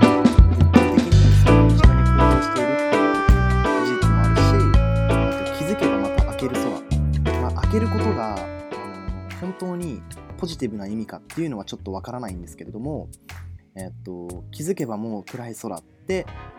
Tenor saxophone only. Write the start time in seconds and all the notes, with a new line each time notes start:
Already playing: E4
1.79 D#4
1.86 E4
2.58 D4
2.95 G4
3.68 F#4
4.03 E4
4.75 C#4
6.19 D4
6.30 C#4
6.42 B3
6.49 C#4
7.64 E4
8.36 D4
8.72 E4
9.43 F#4
9.80 E4